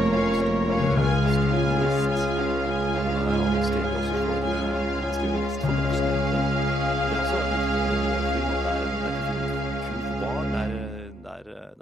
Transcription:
Already playing: F1 F2 F3 A#3 C#4 F4 A#4 C#5
0.12 C#4 F4 C#5 F5
0.40 A#3 C#4 A#4 C#5
0.68 A#3 C#4 C#5 F5
0.79 C#3
0.83 G#3
0.88 C#4
0.92 C#2 F4
0.97 C#2 G#4 F5 G#5
1.24 G#3 C#4 F4 F5
1.52 C#4 F4 G#4 G#5
1.81 C#4 F4 G#4 F5
2.09 C#4 F4 G#4 G#5
2.38 C#4 F4 F5
2.67 C#4 F4 G#4 G#5
2.95 G#3 C#4 F4 F5
3.25 G#2 F4 G#4 G#5
3.53 G#3 C#4 F4 F5
3.81 C#4 F4 G#4
3.85 G#5
4.11 C#4 F4 G#4 F5
4.42 C#4 F4 G#4 G#5
4.70 C#4 F4 F5
5.02 C#4 F4 G#4 G#5
5.33 G#3 C#4 F4 F5
5.62 C#2 C#3 C#4 G#4 F5
5.70 C#3 G#3
5.77 G#3 C#4
5.84 C#4 F4
5.91 F4 C#5
5.98 C#5

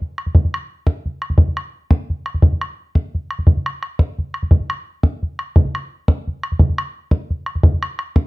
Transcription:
0.01 bodhran
0.18 bodhran
0.26 bodhran
0.35 bodhran
0.45 bodhran
0.54 bodhran
0.87 bodhran
1.06 bodhran
1.22 bodhran
1.30 bodhran
1.38 bodhran
1.47 bodhran
1.57 bodhran
1.91 bodhran
2.10 bodhran
2.26 bodhran
2.34 bodhran
2.42 bodhran
2.52 bodhran
2.61 bodhran
2.95 bodhran
3.15 bodhran
3.31 bodhran
3.39 bodhran
3.47 bodhran
3.57 bodhran
3.66 bodhran
3.83 bodhran
3.99 bodhran
4.19 bodhran
4.34 bodhran
4.43 bodhran
4.51 bodhran
4.60 bodhran
4.70 bodhran
5.03 bodhran
5.23 bodhran
5.39 bodhran
5.56 bodhran
5.65 bodhran
5.75 bodhran
6.08 bodhran
6.27 bodhran
6.43 bodhran
6.52 bodhran
6.60 bodhran
6.69 bodhran
6.78 bodhran
7.11 bodhran
7.30 bodhran
7.46 bodhran
7.55 bodhran
7.63 bodhran
7.73 bodhran
7.83 bodhran
7.99 bodhran
8.16 bodhran

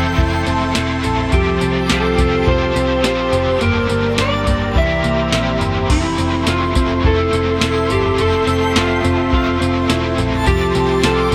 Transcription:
Already playing: F1 E3 C4 E4 A4 E5 A5 C6
0.15 F1 A3 C4 E4, kick, floor tom
0.21 A4
0.46 F1 C4, tambourine
0.74 E1 A3 C4 E4, snare, tambourine
0.79 A4
1.04 A#1 A4, floor tom, tambourine
1.18 floor tom
1.32 C2 C3 F3 C4 F4 G4 C5, kick, floor tom, tambourine
1.61 C2 C4, tambourine
1.89 C2 F4 A4, snare, tambourine
2.17 C2 C4 F4 G4, kick, floor tom, tambourine
2.23 C4
2.46 C2 F3 C4 F4 C5, kick, floor tom
2.51 G4
2.76 C2 C4, tambourine
3.03 A#1 F3 C4 F4 C5, snare, tambourine
3.08 G4
3.32 F1 G4, floor tom, tambourine
3.47 floor tom
3.58 G1 G2 D3 A#3 A#4 D5 A#5, floor tom, tambourine
3.62 G3 A#3 D4 G4 A#4
3.89 G1 A#3, tambourine
4.18 G1 D4 D5, snare, tambourine
4.47 G1 A#3, kick, floor tom, tambourine
4.74 C2 E3 G3 A#3 E4 C5 E5, kick, floor tom
4.80 G4
5.04 C2 A#3, tambourine
5.31 A#1 G3 A#3 C4 E4, snare, tambourine
5.36 G4
5.61 G1 G4, floor tom, tambourine
5.75 floor tom
5.89 F1 F3 A3 C4 E4 A4 E5 C6, kick, floor tom, crash, tambourine
6.18 F1 C4, tambourine
6.47 F1 F4, snare, tambourine
6.75 F1 C4 E4, kick, floor tom, tambourine
6.80 A3
7.03 F1 F3 A3 C4 E4 A4, kick, floor tom
7.08 E4
7.33 F1 C4, tambourine
7.60 E1 F3 A3 C4 E4, snare, tambourine
7.65 E4
7.90 G1 G4 A4, floor tom, tambourine
8.04 floor tom
8.16 F1 F3 A3, floor tom, tambourine
8.21 C4 A4
8.47 F1 C4, tambourine
8.76 F1 F4, snare, tambourine
9.04 F1 C4, floor tom, tambourine
9.32 F1 F3 A3 C4 F4, kick, floor tom
9.61 F1 C4, tambourine
9.88 E1 F3 A3 C4 E4, snare, tambourine
9.93 E4
10.18 A#1 A4, floor tom, tambourine
10.32 floor tom
10.45 C2 C3 F3 C4 F4 G4 C5 C6, kick, floor tom, tambourine
10.75 C2 C4, tambourine
11.03 C2 F4 A4, snare, tambourine
11.31 G4

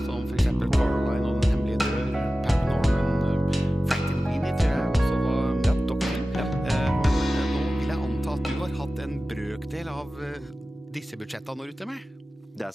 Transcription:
Already playing: C#2 C#3 C#4 D#4 E4 F#4 B4
0.39 B1, kick, closed hi-hat
0.70 C#2 C#3 C#4 D#5, kick, closed hi-hat
0.75 E4 F#4 B4
1.43 kick, closed hi-hat
1.80 cross-stick, closed hi-hat
2.14 C#5 E5 F#5
2.49 E1 B4 E5 G#5, kick, closed hi-hat
2.67 G#4 C#5
2.80 F#3 C#4 E4, kick, closed hi-hat
2.85 F#1 G#4 B4
3.53 closed hi-hat
3.91 cross-stick, closed hi-hat
4.26 D#5 G#5
4.43 C#5 F#5
4.60 A#1 B4 E5, kick, closed hi-hat
4.78 G#4 C#5
4.92 B1 B2 B3 D#4, kick, closed hi-hat
4.98 A#4 C#5
5.64 kick, closed hi-hat
6.01 snare, closed hi-hat
6.35 C#5 F#5, high tom
6.52 mid tom
6.70 B1 D#5 A#5, closed hi-hat, mid tom
6.87 F#5 B5, floor tom
6.97 C#3 C#4
7.04 C#2 D#4 E4, kick, crash
7.10 F#4 B4
8.45 cross-stick

